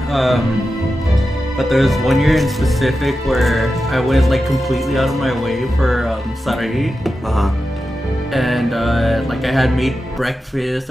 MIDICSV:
0, 0, Header, 1, 9, 480
1, 0, Start_track
1, 0, Key_signature, 0, "minor"
1, 0, Tempo, 511945
1, 993, Time_signature, 6, 3, 24, 8
1, 3868, Tempo, 519481
1, 9460, End_track
2, 0, Start_track
2, 0, Title_t, "Violin section"
2, 0, Program_c, 0, 48
2, 0, Note_on_c, 0, 81, 68
2, 253, Note_off_c, 0, 81, 0
2, 266, Note_on_c, 0, 76, 71
2, 990, Note_on_c, 0, 83, 90
2, 992, Note_off_c, 0, 76, 0
2, 2396, Note_off_c, 0, 83, 0
2, 2426, Note_on_c, 0, 81, 86
2, 3839, Note_off_c, 0, 81, 0
2, 3862, Note_on_c, 0, 84, 75
2, 4570, Note_off_c, 0, 84, 0
2, 4596, Note_on_c, 0, 83, 71
2, 5300, Note_off_c, 0, 83, 0
2, 5308, Note_on_c, 0, 81, 53
2, 6031, Note_off_c, 0, 81, 0
2, 6036, Note_on_c, 0, 69, 50
2, 6732, Note_off_c, 0, 69, 0
2, 6770, Note_on_c, 0, 74, 62
2, 8171, Note_off_c, 0, 74, 0
2, 8203, Note_on_c, 0, 72, 56
2, 8905, Note_on_c, 0, 69, 53
2, 8911, Note_off_c, 0, 72, 0
2, 9460, Note_off_c, 0, 69, 0
2, 9460, End_track
3, 0, Start_track
3, 0, Title_t, "Violin section"
3, 0, Program_c, 1, 48
3, 0, Note_on_c, 1, 83, 63
3, 264, Note_on_c, 1, 72, 66
3, 490, Note_off_c, 1, 72, 0
3, 506, Note_on_c, 1, 71, 59
3, 581, Note_off_c, 1, 71, 0
3, 750, Note_on_c, 1, 69, 49
3, 825, Note_off_c, 1, 69, 0
3, 989, Note_on_c, 1, 74, 74
3, 1214, Note_off_c, 1, 74, 0
3, 1668, Note_off_c, 1, 83, 0
3, 1713, Note_on_c, 1, 74, 76
3, 1714, Note_on_c, 1, 81, 61
3, 1933, Note_off_c, 1, 74, 0
3, 1954, Note_on_c, 1, 71, 55
3, 2029, Note_off_c, 1, 71, 0
3, 2189, Note_on_c, 1, 69, 54
3, 2264, Note_off_c, 1, 69, 0
3, 2422, Note_on_c, 1, 72, 66
3, 2422, Note_on_c, 1, 83, 63
3, 2428, Note_off_c, 1, 81, 0
3, 2646, Note_off_c, 1, 72, 0
3, 3144, Note_on_c, 1, 72, 67
3, 3367, Note_off_c, 1, 72, 0
3, 3380, Note_on_c, 1, 71, 62
3, 3455, Note_off_c, 1, 71, 0
3, 3631, Note_on_c, 1, 69, 43
3, 3706, Note_off_c, 1, 69, 0
3, 3837, Note_off_c, 1, 83, 0
3, 3869, Note_on_c, 1, 81, 55
3, 3870, Note_on_c, 1, 77, 68
3, 4092, Note_off_c, 1, 77, 0
3, 4590, Note_on_c, 1, 77, 56
3, 4813, Note_off_c, 1, 77, 0
3, 4830, Note_on_c, 1, 72, 44
3, 4904, Note_off_c, 1, 72, 0
3, 5083, Note_on_c, 1, 69, 35
3, 5157, Note_off_c, 1, 69, 0
3, 5281, Note_off_c, 1, 81, 0
3, 5314, Note_on_c, 1, 72, 44
3, 5316, Note_on_c, 1, 83, 45
3, 5536, Note_off_c, 1, 72, 0
3, 6036, Note_on_c, 1, 72, 46
3, 6261, Note_off_c, 1, 72, 0
3, 6275, Note_on_c, 1, 71, 33
3, 6349, Note_off_c, 1, 71, 0
3, 6518, Note_on_c, 1, 69, 27
3, 6554, Note_off_c, 1, 83, 0
3, 6592, Note_off_c, 1, 69, 0
3, 6759, Note_on_c, 1, 71, 45
3, 6760, Note_on_c, 1, 79, 43
3, 8157, Note_off_c, 1, 79, 0
3, 8198, Note_on_c, 1, 76, 45
3, 9460, Note_off_c, 1, 71, 0
3, 9460, Note_off_c, 1, 76, 0
3, 9460, End_track
4, 0, Start_track
4, 0, Title_t, "French horn section"
4, 0, Program_c, 2, 60
4, 0, Note_on_c, 2, 69, 81
4, 114, Note_off_c, 2, 69, 0
4, 274, Note_on_c, 2, 64, 77
4, 982, Note_off_c, 2, 64, 0
4, 986, Note_on_c, 2, 71, 107
4, 2394, Note_off_c, 2, 71, 0
4, 2419, Note_on_c, 2, 69, 95
4, 3835, Note_off_c, 2, 69, 0
4, 3860, Note_on_c, 2, 72, 82
4, 4584, Note_off_c, 2, 72, 0
4, 4587, Note_on_c, 2, 71, 67
4, 5310, Note_off_c, 2, 71, 0
4, 5314, Note_on_c, 2, 69, 52
4, 6020, Note_off_c, 2, 69, 0
4, 6026, Note_on_c, 2, 57, 52
4, 6727, Note_off_c, 2, 57, 0
4, 6756, Note_on_c, 2, 62, 73
4, 8036, Note_off_c, 2, 62, 0
4, 8193, Note_on_c, 2, 60, 69
4, 8891, Note_off_c, 2, 60, 0
4, 8894, Note_on_c, 2, 57, 59
4, 9460, Note_off_c, 2, 57, 0
4, 9460, End_track
5, 0, Start_track
5, 0, Title_t, "Viola section"
5, 0, Program_c, 3, 48
5, 23, Note_on_c, 3, 60, 68
5, 987, Note_on_c, 3, 62, 71
5, 990, Note_off_c, 3, 60, 0
5, 1692, Note_off_c, 3, 62, 0
5, 1699, Note_on_c, 3, 64, 62
5, 1939, Note_on_c, 3, 62, 59
5, 1942, Note_off_c, 3, 64, 0
5, 2181, Note_on_c, 3, 59, 64
5, 2182, Note_off_c, 3, 62, 0
5, 2418, Note_off_c, 3, 59, 0
5, 2420, Note_on_c, 3, 60, 63
5, 2660, Note_on_c, 3, 62, 64
5, 2662, Note_off_c, 3, 60, 0
5, 2897, Note_off_c, 3, 62, 0
5, 2905, Note_on_c, 3, 64, 74
5, 3867, Note_on_c, 3, 65, 68
5, 3868, Note_off_c, 3, 64, 0
5, 4573, Note_off_c, 3, 65, 0
5, 4586, Note_on_c, 3, 62, 55
5, 4827, Note_on_c, 3, 60, 42
5, 4828, Note_off_c, 3, 62, 0
5, 5064, Note_on_c, 3, 59, 41
5, 5069, Note_off_c, 3, 60, 0
5, 5303, Note_off_c, 3, 59, 0
5, 5304, Note_on_c, 3, 60, 47
5, 6395, Note_off_c, 3, 60, 0
5, 6761, Note_on_c, 3, 69, 49
5, 6988, Note_off_c, 3, 69, 0
5, 7003, Note_on_c, 3, 69, 33
5, 7004, Note_off_c, 3, 69, 0
5, 7004, Note_on_c, 3, 69, 33
5, 7078, Note_off_c, 3, 69, 0
5, 7241, Note_on_c, 3, 67, 38
5, 7242, Note_on_c, 3, 69, 36
5, 7315, Note_off_c, 3, 67, 0
5, 7316, Note_off_c, 3, 69, 0
5, 7482, Note_on_c, 3, 69, 50
5, 7485, Note_off_c, 3, 69, 0
5, 7485, Note_on_c, 3, 69, 45
5, 7706, Note_off_c, 3, 69, 0
5, 7723, Note_on_c, 3, 69, 41
5, 7725, Note_off_c, 3, 69, 0
5, 7725, Note_on_c, 3, 69, 38
5, 7799, Note_off_c, 3, 69, 0
5, 7961, Note_on_c, 3, 67, 37
5, 7964, Note_on_c, 3, 69, 41
5, 8034, Note_off_c, 3, 67, 0
5, 8037, Note_off_c, 3, 69, 0
5, 8197, Note_on_c, 3, 69, 49
5, 8198, Note_off_c, 3, 69, 0
5, 8198, Note_on_c, 3, 69, 43
5, 8418, Note_off_c, 3, 69, 0
5, 8432, Note_on_c, 3, 69, 37
5, 8434, Note_off_c, 3, 69, 0
5, 8434, Note_on_c, 3, 69, 36
5, 8508, Note_off_c, 3, 69, 0
5, 8662, Note_on_c, 3, 64, 43
5, 8663, Note_on_c, 3, 69, 35
5, 8736, Note_off_c, 3, 64, 0
5, 8736, Note_off_c, 3, 69, 0
5, 8897, Note_on_c, 3, 69, 53
5, 9125, Note_off_c, 3, 69, 0
5, 9138, Note_on_c, 3, 69, 39
5, 9140, Note_off_c, 3, 69, 0
5, 9140, Note_on_c, 3, 69, 38
5, 9214, Note_off_c, 3, 69, 0
5, 9385, Note_on_c, 3, 64, 46
5, 9388, Note_on_c, 3, 69, 41
5, 9459, Note_off_c, 3, 64, 0
5, 9460, Note_off_c, 3, 69, 0
5, 9460, End_track
6, 0, Start_track
6, 0, Title_t, "Cello section"
6, 0, Program_c, 4, 48
6, 259, Note_on_c, 4, 45, 78
6, 334, Note_off_c, 4, 45, 0
6, 503, Note_on_c, 4, 45, 49
6, 578, Note_off_c, 4, 45, 0
6, 748, Note_on_c, 4, 45, 55
6, 823, Note_off_c, 4, 45, 0
6, 992, Note_on_c, 4, 43, 73
6, 1067, Note_off_c, 4, 43, 0
6, 1706, Note_on_c, 4, 43, 80
6, 1781, Note_off_c, 4, 43, 0
6, 1946, Note_on_c, 4, 43, 52
6, 2021, Note_off_c, 4, 43, 0
6, 2190, Note_on_c, 4, 43, 57
6, 2265, Note_off_c, 4, 43, 0
6, 2427, Note_on_c, 4, 45, 70
6, 2502, Note_off_c, 4, 45, 0
6, 3140, Note_on_c, 4, 45, 75
6, 3215, Note_off_c, 4, 45, 0
6, 3378, Note_on_c, 4, 45, 44
6, 3453, Note_off_c, 4, 45, 0
6, 3624, Note_on_c, 4, 45, 52
6, 3699, Note_off_c, 4, 45, 0
6, 3862, Note_on_c, 4, 45, 64
6, 3936, Note_off_c, 4, 45, 0
6, 4585, Note_on_c, 4, 45, 59
6, 4659, Note_off_c, 4, 45, 0
6, 4829, Note_on_c, 4, 45, 36
6, 4903, Note_off_c, 4, 45, 0
6, 5064, Note_on_c, 4, 45, 37
6, 5138, Note_off_c, 4, 45, 0
6, 5302, Note_on_c, 4, 45, 47
6, 5376, Note_off_c, 4, 45, 0
6, 6028, Note_on_c, 4, 45, 42
6, 6256, Note_off_c, 4, 45, 0
6, 6269, Note_on_c, 4, 48, 38
6, 6516, Note_on_c, 4, 47, 39
6, 6518, Note_off_c, 4, 48, 0
6, 6759, Note_off_c, 4, 47, 0
6, 6760, Note_on_c, 4, 55, 48
6, 6987, Note_off_c, 4, 55, 0
6, 6996, Note_on_c, 4, 50, 46
6, 7236, Note_off_c, 4, 50, 0
6, 7237, Note_on_c, 4, 53, 46
6, 7479, Note_on_c, 4, 52, 42
6, 7480, Note_off_c, 4, 53, 0
6, 7717, Note_on_c, 4, 50, 44
6, 7720, Note_off_c, 4, 52, 0
6, 7958, Note_off_c, 4, 50, 0
6, 7958, Note_on_c, 4, 53, 51
6, 8195, Note_on_c, 4, 52, 43
6, 8196, Note_off_c, 4, 53, 0
6, 8428, Note_on_c, 4, 50, 48
6, 8432, Note_off_c, 4, 52, 0
6, 8661, Note_on_c, 4, 48, 44
6, 8667, Note_off_c, 4, 50, 0
6, 8903, Note_off_c, 4, 48, 0
6, 8905, Note_on_c, 4, 52, 49
6, 9141, Note_off_c, 4, 52, 0
6, 9144, Note_on_c, 4, 53, 48
6, 9383, Note_on_c, 4, 52, 50
6, 9386, Note_off_c, 4, 53, 0
6, 9460, Note_off_c, 4, 52, 0
6, 9460, End_track
7, 0, Start_track
7, 0, Title_t, "Double bass section"
7, 0, Program_c, 5, 48
7, 255, Note_on_c, 5, 33, 81
7, 330, Note_off_c, 5, 33, 0
7, 501, Note_on_c, 5, 33, 47
7, 576, Note_off_c, 5, 33, 0
7, 747, Note_on_c, 5, 33, 53
7, 822, Note_off_c, 5, 33, 0
7, 989, Note_on_c, 5, 31, 82
7, 1064, Note_off_c, 5, 31, 0
7, 1704, Note_on_c, 5, 31, 77
7, 1779, Note_off_c, 5, 31, 0
7, 1942, Note_on_c, 5, 31, 50
7, 2017, Note_off_c, 5, 31, 0
7, 2182, Note_on_c, 5, 31, 53
7, 2257, Note_off_c, 5, 31, 0
7, 2421, Note_on_c, 5, 33, 84
7, 2496, Note_off_c, 5, 33, 0
7, 3136, Note_on_c, 5, 33, 77
7, 3211, Note_off_c, 5, 33, 0
7, 3381, Note_on_c, 5, 33, 50
7, 3456, Note_off_c, 5, 33, 0
7, 3620, Note_on_c, 5, 33, 51
7, 3695, Note_off_c, 5, 33, 0
7, 3853, Note_on_c, 5, 33, 73
7, 3927, Note_off_c, 5, 33, 0
7, 4582, Note_on_c, 5, 33, 61
7, 4656, Note_off_c, 5, 33, 0
7, 4826, Note_on_c, 5, 33, 36
7, 4900, Note_off_c, 5, 33, 0
7, 5065, Note_on_c, 5, 33, 37
7, 5139, Note_off_c, 5, 33, 0
7, 5307, Note_on_c, 5, 33, 56
7, 5381, Note_off_c, 5, 33, 0
7, 6024, Note_on_c, 5, 33, 46
7, 6098, Note_off_c, 5, 33, 0
7, 6270, Note_on_c, 5, 33, 30
7, 6344, Note_off_c, 5, 33, 0
7, 6513, Note_on_c, 5, 33, 34
7, 6587, Note_off_c, 5, 33, 0
7, 6757, Note_on_c, 5, 43, 55
7, 6831, Note_off_c, 5, 43, 0
7, 7001, Note_on_c, 5, 43, 38
7, 7075, Note_off_c, 5, 43, 0
7, 7245, Note_on_c, 5, 43, 32
7, 7319, Note_off_c, 5, 43, 0
7, 7474, Note_on_c, 5, 43, 58
7, 7548, Note_off_c, 5, 43, 0
7, 7709, Note_on_c, 5, 43, 33
7, 7783, Note_off_c, 5, 43, 0
7, 7950, Note_on_c, 5, 43, 39
7, 8023, Note_off_c, 5, 43, 0
7, 8194, Note_on_c, 5, 33, 57
7, 8268, Note_off_c, 5, 33, 0
7, 8436, Note_on_c, 5, 33, 38
7, 8510, Note_off_c, 5, 33, 0
7, 8669, Note_on_c, 5, 33, 36
7, 8743, Note_off_c, 5, 33, 0
7, 8897, Note_on_c, 5, 33, 56
7, 8971, Note_off_c, 5, 33, 0
7, 9144, Note_on_c, 5, 33, 41
7, 9218, Note_off_c, 5, 33, 0
7, 9388, Note_on_c, 5, 33, 39
7, 9460, Note_off_c, 5, 33, 0
7, 9460, End_track
8, 0, Start_track
8, 0, Title_t, "Tuba"
8, 0, Program_c, 6, 58
8, 267, Note_on_c, 6, 33, 75
8, 364, Note_off_c, 6, 33, 0
8, 508, Note_on_c, 6, 33, 53
8, 605, Note_off_c, 6, 33, 0
8, 746, Note_on_c, 6, 33, 58
8, 843, Note_off_c, 6, 33, 0
8, 991, Note_on_c, 6, 31, 77
8, 1087, Note_off_c, 6, 31, 0
8, 1709, Note_on_c, 6, 31, 83
8, 1804, Note_off_c, 6, 31, 0
8, 1945, Note_on_c, 6, 31, 54
8, 2041, Note_off_c, 6, 31, 0
8, 2182, Note_on_c, 6, 31, 56
8, 2279, Note_off_c, 6, 31, 0
8, 2424, Note_on_c, 6, 33, 69
8, 2520, Note_off_c, 6, 33, 0
8, 3141, Note_on_c, 6, 33, 74
8, 3238, Note_off_c, 6, 33, 0
8, 3384, Note_on_c, 6, 33, 48
8, 3481, Note_off_c, 6, 33, 0
8, 3626, Note_on_c, 6, 33, 47
8, 3723, Note_off_c, 6, 33, 0
8, 3871, Note_on_c, 6, 33, 63
8, 3966, Note_off_c, 6, 33, 0
8, 4591, Note_on_c, 6, 33, 61
8, 4686, Note_off_c, 6, 33, 0
8, 4826, Note_on_c, 6, 33, 38
8, 4923, Note_off_c, 6, 33, 0
8, 5076, Note_on_c, 6, 33, 40
8, 5171, Note_off_c, 6, 33, 0
8, 5312, Note_on_c, 6, 33, 48
8, 5408, Note_off_c, 6, 33, 0
8, 6033, Note_on_c, 6, 33, 50
8, 6130, Note_off_c, 6, 33, 0
8, 6276, Note_on_c, 6, 33, 29
8, 6375, Note_off_c, 6, 33, 0
8, 6521, Note_on_c, 6, 33, 32
8, 6619, Note_off_c, 6, 33, 0
8, 6763, Note_on_c, 6, 31, 53
8, 6860, Note_off_c, 6, 31, 0
8, 7003, Note_on_c, 6, 31, 37
8, 7099, Note_off_c, 6, 31, 0
8, 7244, Note_on_c, 6, 31, 36
8, 7339, Note_off_c, 6, 31, 0
8, 7482, Note_on_c, 6, 31, 56
8, 7577, Note_off_c, 6, 31, 0
8, 7719, Note_on_c, 6, 31, 37
8, 7815, Note_off_c, 6, 31, 0
8, 7963, Note_on_c, 6, 31, 40
8, 8057, Note_off_c, 6, 31, 0
8, 8197, Note_on_c, 6, 33, 54
8, 8291, Note_off_c, 6, 33, 0
8, 8432, Note_on_c, 6, 33, 40
8, 8527, Note_off_c, 6, 33, 0
8, 8669, Note_on_c, 6, 33, 40
8, 8764, Note_off_c, 6, 33, 0
8, 8909, Note_on_c, 6, 33, 56
8, 9004, Note_off_c, 6, 33, 0
8, 9152, Note_on_c, 6, 33, 39
8, 9247, Note_off_c, 6, 33, 0
8, 9395, Note_on_c, 6, 33, 39
8, 9460, Note_off_c, 6, 33, 0
8, 9460, End_track
9, 0, Start_track
9, 0, Title_t, "Taiko and cinematic ensemble drums"
9, 270, Note_on_c, 9, 45, 75
9, 363, Note_off_c, 9, 45, 0
9, 512, Note_on_c, 9, 48, 76
9, 606, Note_off_c, 9, 48, 0
9, 754, Note_on_c, 9, 43, 82
9, 848, Note_off_c, 9, 43, 0
9, 992, Note_on_c, 9, 41, 91
9, 1086, Note_off_c, 9, 41, 0
9, 1708, Note_on_c, 9, 41, 74
9, 1802, Note_off_c, 9, 41, 0
9, 2422, Note_on_c, 9, 41, 81
9, 2516, Note_off_c, 9, 41, 0
9, 3143, Note_on_c, 9, 41, 72
9, 3237, Note_off_c, 9, 41, 0
9, 3868, Note_on_c, 9, 41, 82
9, 3960, Note_off_c, 9, 41, 0
9, 4586, Note_on_c, 9, 41, 64
9, 4678, Note_off_c, 9, 41, 0
9, 5311, Note_on_c, 9, 41, 75
9, 5404, Note_off_c, 9, 41, 0
9, 6033, Note_on_c, 9, 48, 59
9, 6125, Note_off_c, 9, 48, 0
9, 6277, Note_on_c, 9, 45, 62
9, 6369, Note_off_c, 9, 45, 0
9, 6523, Note_on_c, 9, 43, 68
9, 6615, Note_off_c, 9, 43, 0
9, 6764, Note_on_c, 9, 41, 71
9, 6856, Note_off_c, 9, 41, 0
9, 7481, Note_on_c, 9, 41, 62
9, 7573, Note_off_c, 9, 41, 0
9, 8196, Note_on_c, 9, 41, 70
9, 8288, Note_off_c, 9, 41, 0
9, 8908, Note_on_c, 9, 41, 66
9, 9001, Note_off_c, 9, 41, 0
9, 9460, End_track
0, 0, End_of_file